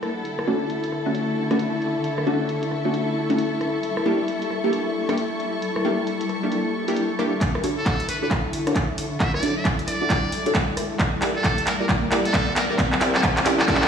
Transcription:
Already playing: G3 E4 A4 D5 F#5
0.03 cross-stick, closed hi-hat
0.25 D3 E4 E5, closed hi-hat
0.39 cross-stick
0.47 A3 C#4 D4 F#4
0.70 closed hi-hat
0.84 closed hi-hat
0.92 cross-stick
0.99 C#6
1.06 A3 C#4 D4 F#4
1.15 closed hi-hat
1.51 A3 C#4 D4 F#4, cross-stick, closed hi-hat
1.59 closed hi-hat
1.82 closed hi-hat
2.04 closed hi-hat
2.18 cross-stick
2.27 A3 C#4 D4 F#4
2.49 closed hi-hat
2.63 closed hi-hat
2.71 cross-stick
2.85 A3 C#4 D4 F#4
2.94 closed hi-hat
3.30 A3 C#4 D4 F#4, closed hi-hat
3.38 closed hi-hat
3.61 cross-stick, closed hi-hat
3.83 G3, closed hi-hat
3.97 cross-stick
4.06 A#3 D4 E4 G4
4.28 closed hi-hat
4.42 closed hi-hat
4.51 cross-stick
4.64 A#3 D4 E4 G4
4.73 closed hi-hat
5.09 A#3 D4 E4 G4, cross-stick, closed hi-hat
5.17 closed hi-hat
5.40 closed hi-hat
5.62 closed hi-hat
5.76 cross-stick
5.85 A#3 D4 E4 G4
6.07 closed hi-hat
6.21 closed hi-hat
6.29 cross-stick, closed hi-hat
6.43 A#3 D4 E4 G4
6.52 closed hi-hat
6.88 A#3 D4 E4 G4, closed hi-hat
6.96 closed hi-hat
7.19 A#3 D4 E4 G4, cross-stick, closed hi-hat
7.41 D3 E4 E5, kick, clap, closed hi-hat, riser
7.55 cross-stick
7.64 D4 F#4 A4 C#5, open hi-hat
7.78 A4
7.86 kick, clap, closed hi-hat
8.00 closed hi-hat
8.08 B4, cross-stick, open hi-hat
8.22 D4 F#4 A4 B4 C#5
8.31 kick, clap, closed hi-hat
8.53 open hi-hat
8.67 D4 F#4 A4 C#5, cross-stick, closed hi-hat
8.76 kick, clap, closed hi-hat
8.98 open hi-hat
9.20 E5, kick, clap, closed hi-hat
9.34 D5, cross-stick
9.43 D4 F#4 A4 C#5, open hi-hat
9.57 E5
9.65 kick, clap, closed hi-hat
9.79 closed hi-hat
9.88 D5, cross-stick, open hi-hat
10.01 D4 F#4 A4 D5
10.10 kick, clap, closed hi-hat
10.32 open hi-hat
10.46 D4 F#4 A4 C#5, closed hi-hat
10.55 kick, clap, closed hi-hat
10.77 cross-stick, open hi-hat
10.99 G3, kick, clap, closed hi-hat
11.20 E4 G4 A#4 D5, clap, open hi-hat
11.36 A4
11.44 kick, clap, closed hi-hat
11.58 closed hi-hat
11.67 A#4, clap, open hi-hat
11.80 E4 G4 A#4 D5
11.89 kick, clap, closed hi-hat
12.11 E4 G4 A#4 D5, clap, open hi-hat
12.25 A4, closed hi-hat
12.34 kick, clap, closed hi-hat
12.56 A#4, clap, open hi-hat
12.70 E4 G4 A#4 D5
12.79 kick, clap, closed hi-hat
12.93 clap
13.01 E4 G4 A#4 D5, clap, open hi-hat
13.15 A4, clap
13.23 kick, clap, closed hi-hat
13.37 clap, closed hi-hat
13.46 E4 G4 A#4 D5, clap, open hi-hat
13.59 A4, clap
13.68 E4 G4 A4 A#4 D5, kick, clap, closed hi-hat
13.75 clap
13.82 clap

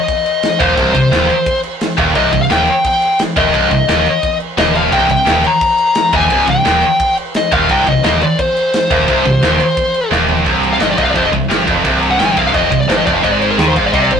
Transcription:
Already playing: D#5
0.08 kick, crash
0.26 crash
0.43 snare, crash
0.59 D#1 D#2 C5, kick, crash
0.77 C1 C2, kick, crash
0.93 C1 C2 C5, kick, crash
1.11 D#1 D#2, snare, crash
1.30 crash
1.46 kick, crash
1.63 crash
1.81 snare, crash
1.97 D#1 D#2, kick, crash
2.15 C1 C2 D#5, kick, crash
2.32 C1 C2, kick, crash
2.42 F5
2.50 D#1 D#2 G5, snare, crash
2.67 crash
2.84 G5, kick, crash
3.02 crash
3.19 snare, crash
3.37 D#1 D#2 D#5, kick, crash
3.54 C1 C2, kick, crash
3.71 C1 C2, kick, crash
3.88 D#1 D#2, snare, crash
4.06 crash
4.23 kick, crash
4.40 crash
4.58 D#1 D#2 D#5, snare, crash
4.75 F5, crash
4.92 C1 C2 G5, kick, crash
5.09 C1 C2 G5, kick, crash
5.26 D#1 D#2, snare, crash
5.44 A#5, crash
5.61 kick, crash
5.78 crash
5.95 snare, crash
6.12 D#1 D#2 G#5, kick, crash
6.30 C1 C2, kick, crash
6.47 C1 C2 G5, kick, crash
6.65 D#1 D#2, snare, crash
6.82 crash
7.00 kick, crash
7.17 crash
7.34 D#5, snare, crash
7.52 D#1 D#2 F5, kick, crash
7.69 C1 C2 G5, kick, crash
7.87 C1 C2 D#5, kick, crash
8.04 D#1 D#2 D#5, snare, crash
8.22 D5, crash
8.39 C5, kick, crash
8.57 crash
8.73 snare, crash
8.90 D#1 D#2, kick, crash
9.08 C1 C2, kick, crash
9.25 C1 C2, kick, crash
9.42 D#1 D#2, snare, crash
9.60 crash
9.77 kick, crash
9.94 crash
10.11 D#1 D#2, snare
10.29 floor tom
10.45 C1 C2, kick, crash
10.63 crash
10.73 F5
10.80 G1 G2 D#5, snare, crash
10.91 D5
10.97 C1 C2 D#5, kick, crash
11.04 F5
11.10 D5
11.15 F1 F2 C5, kick, crash
11.23 D#5
11.32 C1 C2, kick, crash
11.49 G1 G2, snare, crash
11.66 F1 F2, kick, crash
11.84 C1 C2, kick, crash
12.02 crash
12.11 F#5
12.19 G1 G2 G5, snare, crash
12.26 G#5
12.32 G5
12.37 C1 C2 F5, kick, crash
12.47 F5
12.53 F1 F2 D#5, kick, crash
12.70 C1 C2, kick, crash
12.81 D5
12.89 G1 G2 C5, snare, crash
12.98 D#5
13.06 F1 F2 D5, kick, crash
13.13 F5
13.22 G#1 G#2 D#5, kick, crash
13.32 D5
13.41 C5, crash
13.51 A#4
13.58 D#2 D#3 G#4, snare, crash
13.68 C5
13.76 G#1 G#2 F5, kick, crash
13.86 D5
13.93 C2 C3 D#5, kick, crash
14.03 D5
14.11 G#1 G#2 C5, kick, crash

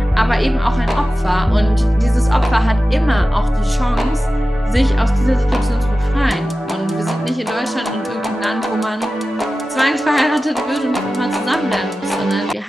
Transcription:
0.12 E1 E3 E4 G4 D5 F#5
0.89 clap
1.47 A1 A3 E4 B4 D5 G5
2.44 clap
3.21 D1 D4 A4 C#5 E5 F#5
3.99 clap
4.76 G1 G3 D4 A4 B4 C#5 F#5
5.53 clap
6.31 E3 E4 G4 D5 F#5, clap, closed hi-hat
6.50 closed hi-hat
6.60 E3 E4 G4 D5 F#5
6.70 clap, closed hi-hat
6.89 E3 E4 G4 D5 F#5, closed hi-hat
7.08 clap, closed hi-hat
7.18 E3 E4 G4 D5 E5
7.28 closed hi-hat
7.47 A3 E4 B4 D5 B5, clap, closed hi-hat
7.66 closed hi-hat
7.86 A3 E4 B4 D5 G5, clap, closed hi-hat
8.05 closed hi-hat
8.15 A3 E4 B4 D5 G5
8.24 clap, closed hi-hat
8.44 A3 E4 B4 D5 G5, closed hi-hat
8.63 clap, closed hi-hat
8.73 A3 E4 B4 D5 F#5
8.82 closed hi-hat
9.02 A3 E4 B4 D5 B5, clap, closed hi-hat
9.21 closed hi-hat
9.40 D4 A4 C#5 E5 F#5, clap, closed hi-hat
9.60 closed hi-hat
9.70 D4 A4 C#5 E5 F#5
9.79 clap, closed hi-hat
9.98 D4 A4 C#5 E5 F#5, closed hi-hat
10.18 clap, closed hi-hat
10.28 D4 A4 C#5 E5 F#5
10.37 closed hi-hat
10.57 D4 A4 C#5 E5 B5, clap, closed hi-hat
10.76 closed hi-hat
10.95 G3 D4 A4 B4 C#5 F#5, clap, closed hi-hat
11.15 closed hi-hat
11.25 G3 D4 A4 B4 C#5 F#5
11.34 clap, closed hi-hat
11.53 G3 D4 A4 B4 C#5 F#5, closed hi-hat
11.73 clap, closed hi-hat
11.83 G3 D4 A4 B4 C#5 E5
11.92 closed hi-hat
12.02 G3 D4 A4 B4 C#5 A5
12.11 clap, closed hi-hat
12.31 closed hi-hat
12.41 G3 D4 A4 B4 C#5 G5

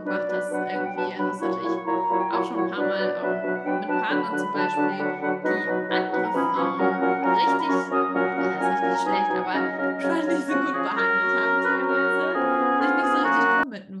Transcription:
0.05 B2 F#3 D4 B4 D5
0.28 B2 F#3 D4 B4
0.51 B2 F#3 D4 B4 F#5
0.74 B2 F#3 D4 B4
0.86 G5
0.96 B2 F#3 D4 B4 A5
1.19 B2 F#3 D4 B4 B5
1.41 A#2 F#3 E4 C#5 C#6
1.63 A#2 F#3 E4 C#5
1.86 A#2 F#3 E4 C#5 A#5
2.09 A#2 F#3 E4 C#5
2.20 G5
2.32 A#2 F#3 E4 C#5 F#5
2.54 A#2 F#3 E4 C#5 F#5
2.76 B2 F#3 D4 B4 D5
2.99 B2 F#3 D4 B4
3.21 B2 F#3 D4 B4 E5
3.43 B2 F#3 D4 B4
3.55 F#5
3.65 B2 F#3 D4 B4 G5
3.88 B2 F#3 D4 B4 A5
4.10 D3 F#3 D4 B4 B5
4.32 D3 F#3 D4 B4
4.54 D3 F#3 D4 B4 A5
4.77 D3 F#3 D4 B4
4.90 G5
4.99 D3 F#3 D4 B4 F#5
5.22 D3 F#3 D4 B4 F#5
5.43 B2 F#3 D#4 B4 D#5
5.67 B2 F#3 D#4 B4
5.89 B2 F#3 D#4 B4 F#5
6.12 B2 F#3 D#4 B4
6.24 A#5
6.34 B2 F3 C#4 G#4 B5
6.56 B2 F3 C#4 G#4 C#6
6.78 A#2 F#3 C#4 A#4 F#5
7.01 A#2 F#3 C#4 A#4
7.23 A#2 F#3 C#4 A#4 A#5
7.46 A#2 F#3 C#4 A#4
7.59 B5
7.68 F#2 F#3 C#4 A#4 C#6
7.91 F#2 F#3 C#4 A#4 D#6
8.14 A#2 F#3 C#4 A#4 F#5
8.36 A#2 F#3 C#4 A#4
8.58 A#2 F#3 C#4 A#4 G#5
8.82 A#2 F#3 C#4 A#4
8.94 A#5
9.06 B2 F#3 D#4 G#4 G#5
9.29 B2 F#3 D#4 G#4
9.42 F#5
9.52 C#3 F#3 C#4 A#4 D#5
9.78 C#3 F#3 C#4 A#4
10.01 C#3 F#3 C#4 A#4 C#5
10.27 C#3 F#3 C#4 A#4
10.49 C#3 F3 C#4 F#4
10.74 C#3 F3 C#4 G#4
10.96 F#2 A#4
11.22 C#4 F#4
11.44 F#2 A#5
11.65 C#4 F#4 B4
11.87 F#2 A#4 F#5
12.11 C#4 F#4
12.33 F2 B3 C#4 G#4 G#5
12.57 B3 C#4
12.79 F2 F4
13.02 B3 C#4 G#4
13.22 F#2 A#3 C#4 F#4 A#5
13.46 A#3 C#4

